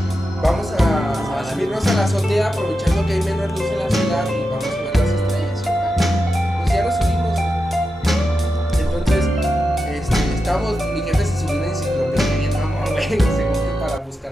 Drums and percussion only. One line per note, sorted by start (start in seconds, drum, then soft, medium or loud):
0.10 closed hi-hat soft
0.45 kick medium
0.45 closed hi-hat soft
0.79 kick loud
0.79 closed hi-hat medium
1.14 closed hi-hat medium
1.49 closed hi-hat medium
1.84 snare loud
1.84 closed hi-hat medium
2.18 closed hi-hat medium
2.53 closed hi-hat medium
2.87 kick medium
2.87 snare soft
2.87 closed hi-hat medium
3.21 closed hi-hat medium
3.56 closed hi-hat medium
3.91 snare medium
3.91 closed hi-hat medium
4.25 closed hi-hat soft
4.60 snare soft
4.60 closed hi-hat medium
4.95 kick loud
4.95 closed hi-hat medium
5.29 closed hi-hat medium
5.63 closed hi-hat medium
5.98 snare loud
5.98 closed hi-hat medium
6.33 closed hi-hat medium
6.67 kick medium
6.67 closed hi-hat medium
7.01 kick medium
7.01 closed hi-hat medium
7.36 closed hi-hat medium
7.71 closed hi-hat medium
8.04 snare medium
8.04 closed hi-hat medium
8.39 closed hi-hat medium
8.73 kick medium
8.73 closed hi-hat medium
9.07 kick loud
9.07 closed hi-hat medium
9.42 closed hi-hat medium
9.77 closed hi-hat medium
10.11 snare loud
10.11 closed hi-hat medium
10.45 closed hi-hat medium
10.79 closed hi-hat medium
11.13 kick medium
11.13 closed hi-hat medium
11.47 closed hi-hat medium
11.82 closed hi-hat medium
12.16 snare loud
12.16 closed hi-hat medium
12.51 closed hi-hat medium
12.86 closed hi-hat medium
13.20 kick loud
13.20 closed hi-hat medium
13.54 closed hi-hat medium
13.88 closed hi-hat medium